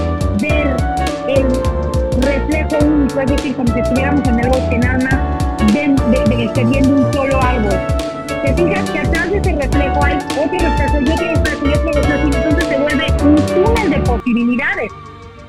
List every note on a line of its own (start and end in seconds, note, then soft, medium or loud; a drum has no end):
0.00 0.14 E2 loud
0.00 0.47 E3 medium
0.00 0.47 G3 medium
0.00 0.47 D4 medium
0.00 0.48 F#4 medium
0.00 0.36 D5 loud
0.21 0.35 F#2 loud
0.21 kick medium
0.21 closed hi-hat medium
0.39 closed hi-hat medium
0.49 0.72 D2 loud
0.49 1.36 E3 medium
0.49 1.36 C#4 medium
0.49 1.35 D4 medium
0.49 1.36 F#4 medium
0.49 0.80 E5 loud
0.49 kick loud
0.49 closed hi-hat medium
0.78 1.09 F#5 loud
0.78 kick loud
0.78 closed hi-hat medium
0.97 1.05 C#2 loud
0.97 1.08 E4 medium
0.97 1.08 F#4 medium
0.97 1.08 C#5 medium
0.97 closed hi-hat soft
1.07 1.38 D5 loud
1.07 snare loud
1.07 clap medium
1.07 closed hi-hat medium
1.35 1.58 A#1 loud
1.35 2.77 F3 medium
1.35 2.77 A#3 medium
1.35 2.78 D4 medium
1.35 2.78 A4 medium
1.35 2.52 C5 loud
1.35 kick medium
1.35 closed hi-hat medium
1.54 closed hi-hat medium
1.65 1.87 D2 loud
1.65 kick medium
1.65 closed hi-hat medium
1.94 kick loud
1.94 closed hi-hat medium
2.12 2.20 A1 medium
2.12 kick medium
2.12 closed hi-hat soft
2.22 2.45 A#1 loud
2.22 2.41 D4 medium
2.22 2.41 A4 medium
2.22 2.41 A#4 medium
2.22 2.50 A5 medium
2.22 snare loud
2.22 clap loud
2.22 closed hi-hat medium
2.51 2.66 D2 loud
2.51 2.78 F5 medium
2.51 closed hi-hat medium
2.70 2.81 D4 medium
2.70 2.81 A4 medium
2.70 2.81 A#4 medium
2.70 closed hi-hat soft
2.79 3.03 B1 loud
2.79 3.93 D3 medium
2.79 3.93 B3 medium
2.79 3.94 C#4 medium
2.79 3.94 A4 medium
2.79 kick loud
2.79 closed hi-hat medium
3.09 closed hi-hat medium
3.27 3.36 A1 medium
3.27 3.38 D4 medium
3.27 3.38 A4 medium
3.27 3.39 C#5 medium
3.27 kick medium
3.27 closed hi-hat soft
3.38 snare loud
3.38 clap medium
3.38 closed hi-hat medium
3.67 3.89 B1 medium
3.67 3.98 E5 loud
3.67 kick loud
3.67 closed hi-hat medium
3.85 closed hi-hat medium
3.95 4.18 E2 loud
3.95 5.08 E3 medium
3.95 5.09 G3 medium
3.95 5.09 D4 medium
3.95 5.10 F#4 medium
3.95 4.45 F#5 loud
3.95 closed hi-hat medium
4.25 kick loud
4.25 closed hi-hat medium
4.43 4.55 D2 medium
4.43 4.55 G5 loud
4.43 kick medium
4.43 closed hi-hat soft
4.53 4.76 E2 loud
4.53 5.01 E5 medium
4.53 snare loud
4.53 clap medium
4.53 closed hi-hat medium
4.82 4.97 F#2 medium
4.82 kick loud
4.82 closed hi-hat medium
5.01 closed hi-hat medium
5.11 5.33 D2 loud
5.11 5.97 E3 medium
5.11 5.98 C#4 medium
5.11 5.97 D4 medium
5.11 5.98 F#4 medium
5.11 kick loud
5.11 closed hi-hat medium
5.40 kick loud
5.40 closed hi-hat medium
5.58 5.67 C#2 medium
5.58 5.69 E4 medium
5.58 5.69 F#4 medium
5.58 5.69 C#5 medium
5.58 closed hi-hat soft
5.68 snare loud
5.68 clap medium
5.68 closed hi-hat medium
5.97 6.20 A#1 medium
5.97 7.38 F3 medium
5.97 7.39 A#3 medium
5.97 7.39 D4 medium
5.97 7.40 A4 medium
5.97 6.47 D5 loud
5.97 kick medium
5.97 closed hi-hat medium
6.16 closed hi-hat medium
6.26 6.41 A#2 loud
6.26 kick medium
6.26 closed hi-hat medium
6.26 high tom medium
6.45 6.57 E5 medium
6.55 6.70 A#2 loud
6.55 6.84 D5 loud
6.55 closed hi-hat medium
6.55 mid tom medium
6.74 6.82 A#1 medium
6.74 closed hi-hat soft
6.74 mid tom medium
6.84 7.38 D5 loud
6.84 closed hi-hat medium
6.84 mid tom medium
7.03 7.11 A#2 loud
7.13 closed hi-hat medium
7.13 floor tom medium
7.31 7.40 C2 medium
7.31 closed hi-hat medium
7.31 floor tom medium
7.41 7.79 B1 loud
7.41 8.54 D3 medium
7.41 8.55 B3 medium
7.41 8.55 C#4 medium
7.41 7.60 D4 medium
7.41 7.61 A4 medium
7.41 8.55 A4 medium
7.41 7.61 C#5 loud
7.41 7.72 F#5 loud
7.41 kick loud
7.41 closed hi-hat medium
7.70 7.89 D4 medium
7.70 7.89 A4 medium
7.70 7.89 C#5 medium
7.70 8.57 E5 loud
7.70 closed hi-hat medium
7.89 kick medium
7.89 closed hi-hat soft
7.99 snare loud
7.99 clap medium
7.99 closed hi-hat medium
8.28 8.36 D2 soft
8.28 8.47 D4 medium
8.28 8.47 A4 medium
8.28 8.47 C#5 medium
8.28 closed hi-hat medium
8.47 8.55 D2 medium
8.47 kick loud
8.47 closed hi-hat medium
8.56 8.72 E2 loud
8.56 9.70 E3 medium
8.56 8.65 F#3 soft
8.56 9.70 D4 medium
8.56 9.71 F#4 medium
8.56 9.11 D5 medium
8.56 closed hi-hat medium
8.63 9.73 G3 medium
8.76 8.84 G2 medium
8.76 snare medium
8.86 9.05 F#4 medium
8.86 9.05 G4 medium
8.86 9.05 D5 medium
8.86 closed hi-hat medium
9.04 9.13 E2 medium
9.04 kick medium
9.04 closed hi-hat soft
9.15 9.22 D2 medium
9.15 snare loud
9.15 clap loud
9.15 closed hi-hat medium
9.33 9.41 D2 medium
9.44 kick loud
9.44 closed hi-hat medium
9.62 9.74 A1 medium
9.62 closed hi-hat medium
9.72 10.09 D2 loud
9.72 10.59 E3 medium
9.72 10.59 C#4 medium
9.72 10.58 D4 medium
9.72 9.91 E4 loud
9.72 9.91 F#4 medium
9.72 10.59 F#4 medium
9.72 9.91 C#5 loud
9.72 10.22 F#5 loud
9.72 kick loud
9.72 closed hi-hat medium
10.01 10.20 E4 medium
10.01 10.20 F#4 medium
10.01 10.20 C#5 medium
10.01 kick loud
10.01 closed hi-hat medium
10.20 10.59 A5 loud
10.20 closed hi-hat soft
10.30 snare loud
10.30 clap medium
10.30 closed hi-hat medium
10.58 10.96 A#1 loud
10.58 12.00 F3 medium
10.58 12.00 A#3 medium
10.58 10.78 D4 medium
10.58 12.01 D4 medium
10.58 10.78 A4 medium
10.58 12.01 A4 medium
10.58 10.78 A#4 medium
10.58 11.19 A5 loud
10.58 closed hi-hat medium
10.77 kick medium
10.77 closed hi-hat medium
10.88 kick medium
10.88 closed hi-hat medium
11.06 11.15 D2 medium
11.06 snare medium
11.17 11.35 D4 medium
11.17 11.36 A4 medium
11.17 11.36 A#4 medium
11.17 11.46 E5 loud
11.17 closed hi-hat medium
11.35 11.43 F2 medium
11.35 kick medium
11.35 closed hi-hat soft
11.45 11.53 D2 medium
11.45 12.06 D5 medium
11.45 snare loud
11.45 clap loud
11.45 closed hi-hat medium
11.64 11.72 D2 medium
11.64 11.75 D4 medium
11.64 11.75 A4 medium
11.64 11.75 A#4 medium
11.75 kick loud
11.75 closed hi-hat medium
11.93 12.01 C2 medium
11.93 12.02 D4 medium
11.93 12.02 A4 medium
11.93 12.04 A#4 medium
11.93 closed hi-hat medium
12.02 12.40 B1 loud
12.02 13.16 D3 medium
12.02 13.16 B3 medium
12.02 13.18 B3 medium
12.02 13.17 C#4 medium
12.02 12.22 D4 medium
12.02 12.22 A4 medium
12.02 13.18 A4 medium
12.02 13.17 A4 medium
12.02 13.18 B4 medium
12.02 13.18 C#5 medium
12.02 12.22 C#5 loud
12.02 12.35 F#5 loud
12.02 kick loud
12.02 closed hi-hat medium
12.32 12.51 D4 medium
12.32 12.51 A4 medium
12.32 12.51 C#5 medium
12.32 13.21 E5 loud
12.32 closed hi-hat medium
12.51 kick medium
12.51 closed hi-hat soft
12.61 snare loud
12.61 clap medium
12.61 closed hi-hat medium
12.90 12.97 D2 soft
12.90 13.09 D4 medium
12.90 13.09 A4 medium
12.90 13.09 C#5 medium
12.90 closed hi-hat medium
13.08 13.16 D2 medium
13.08 kick loud
13.08 closed hi-hat medium
13.18 13.33 E2 loud
13.18 14.20 E3 medium
13.18 14.20 G3 medium
13.18 14.20 D4 medium
13.18 14.20 F#4 medium
13.18 13.77 D5 medium
13.18 closed hi-hat medium
13.37 13.45 G2 medium
13.37 snare medium
13.47 13.66 F#4 medium
13.47 13.66 G4 medium
13.47 13.66 D5 medium
13.47 closed hi-hat medium
13.66 13.74 E2 medium
13.66 kick medium
13.66 closed hi-hat medium
13.76 13.84 D2 medium
13.76 snare loud
13.76 clap loud
13.76 closed hi-hat medium
13.95 14.03 D2 medium
14.05 kick loud
14.05 closed hi-hat medium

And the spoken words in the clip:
ver el reflejo único, es decir, como si estuviéramos en el bosque, nada más de, de, viendo un solo árbol, te fijas que atrás de ese reflejo hay otro reflejo y otro reflejo y otro reflejo, y entonces se vuelve un túnel de posibilidades,